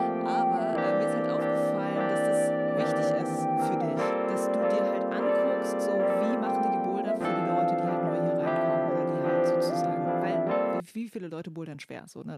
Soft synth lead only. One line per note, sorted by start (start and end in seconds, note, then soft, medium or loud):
0.00 0.58 G5 loud
0.56 0.76 E5 loud
0.75 1.96 D5 loud
1.96 3.19 D5 loud
3.18 3.82 G5 loud
3.81 3.99 E5 loud
3.99 5.16 D5 loud
5.22 6.39 D5 loud
6.43 7.01 G5 loud
7.06 7.14 E5 medium
7.24 8.08 F5 loud
8.06 8.47 D5 loud
8.45 8.89 E5 medium
8.88 9.70 C5 medium
9.69 10.32 F5 loud
10.31 10.48 E5 medium
10.50 10.80 D5 loud